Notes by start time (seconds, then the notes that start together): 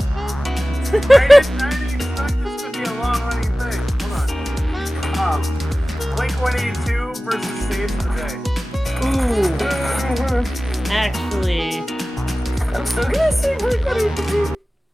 0.00 C#2 B3, kick, closed hi-hat, shaker
0.16 G#4
0.29 shaker
0.45 C#2 C#4 D#4 E4 F#4 B4, closed hi-hat, shaker
0.57 snare, closed hi-hat, shaker
0.74 shaker
0.85 shaker
1.02 C#2, snare, closed hi-hat, shaker
1.14 kick, closed hi-hat, shaker
1.31 snare, shaker
1.43 B1, shaker
1.59 closed hi-hat, shaker
1.72 snare, closed hi-hat, shaker
1.89 shaker
2.00 E2 B3 D#4 F#4 A#4, snare, shaker
2.16 C#2, closed hi-hat, shaker
2.28 B2 D#4 A#4, kick, closed hi-hat, shaker
2.45 G#4
2.57 G#4, shaker
2.74 B3 D#4 F#4 A#4, closed hi-hat, shaker
2.86 snare, closed hi-hat, shaker
3.03 B1, shaker
3.14 snare, shaker
3.31 B1, snare, closed hi-hat, shaker
3.43 kick, closed hi-hat, shaker
3.60 shaker
3.71 B1, shaker
3.88 kick, closed hi-hat, shaker
4.00 snare, closed hi-hat, shaker
4.17 kick, shaker
4.28 D#2 C#4 D#4 G4 A#4, shaker
4.45 B1, snare, closed hi-hat, shaker
4.57 D#2 C#3 G3, kick, closed hi-hat, shaker
4.74 G4
4.86 shaker
5.03 D#2 C#4 D#4 G4 A#4, closed hi-hat, shaker
5.15 snare, closed hi-hat, shaker
5.32 shaker
5.44 shaker
5.60 D#2, snare, closed hi-hat, shaker
5.72 kick, closed hi-hat, shaker
5.89 snare, shaker
6.00 C#2 A#4, shaker
6.17 A#4, closed hi-hat, shaker
6.29 snare, closed hi-hat, shaker
6.38 closed hi-hat
6.46 closed hi-hat, shaker
6.52 closed hi-hat
6.57 G2 B3 D#4 F#4 G#4, snare, shaker
6.74 D#2, closed hi-hat, shaker
6.86 B2 G#3 F#4, kick, closed hi-hat, shaker
7.15 shaker
7.31 B3 D#4 F#4 G#4, closed hi-hat, shaker
7.43 snare, closed hi-hat, shaker
7.60 G#1, shaker
7.72 snare, shaker
7.89 F#1, snare, closed hi-hat, shaker
8.00 kick, closed hi-hat, shaker
8.17 shaker
8.29 shaker
8.45 B4, kick, closed hi-hat, shaker
8.57 snare, closed hi-hat, shaker
8.74 C#5, kick, shaker
8.85 B1 C#4 D#4 E4 B4 C#5, shaker
9.02 snare, closed hi-hat, shaker
9.14 C#2 B3, kick, closed hi-hat, shaker
9.31 G#4
9.43 shaker
9.59 C#2 C#4 D#4 E4 F#4 B4, closed hi-hat, shaker
9.71 snare, closed hi-hat, shaker
9.87 shaker
9.99 shaker
10.16 C#2, snare, closed hi-hat, shaker
10.28 kick, closed hi-hat, shaker
10.45 snare, shaker
10.55 B1, shaker
10.74 closed hi-hat, shaker
10.86 snare, closed hi-hat, shaker
11.02 shaker
11.14 E2 B3 D#4 F#4 A#4, snare, shaker
11.31 C#2, closed hi-hat, shaker
11.43 B2 D#4 A#4, kick, closed hi-hat, shaker
11.60 G#4
11.72 G#4, shaker
11.88 B3 D#4 F#4 A#4, closed hi-hat, shaker
11.99 snare, closed hi-hat, shaker
12.17 B1, shaker
12.28 snare, shaker
12.46 B1, snare, closed hi-hat, shaker
12.57 kick, closed hi-hat, shaker
12.74 shaker
12.85 B1, shaker
13.02 kick, closed hi-hat, shaker
13.14 snare, closed hi-hat, shaker
13.31 kick, shaker
13.42 D#2, shaker
13.59 B1, snare, closed hi-hat, shaker
13.71 D#2 C#3 G3, kick, closed hi-hat, shaker
13.88 G4
13.99 shaker
14.16 D#2 C#4 D#4 G4 A#4, closed hi-hat, shaker
14.19 closed hi-hat
14.22 closed hi-hat
14.25 closed hi-hat
14.26 snare, closed hi-hat, shaker
14.28 closed hi-hat
14.45 shaker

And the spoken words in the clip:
I didn't, I didn't expect this to be a long running thing. Hold on. Um, Blink 182 versus Saves the Day. ooh. Mhm. Actually, I'm still gonna say Blink 182.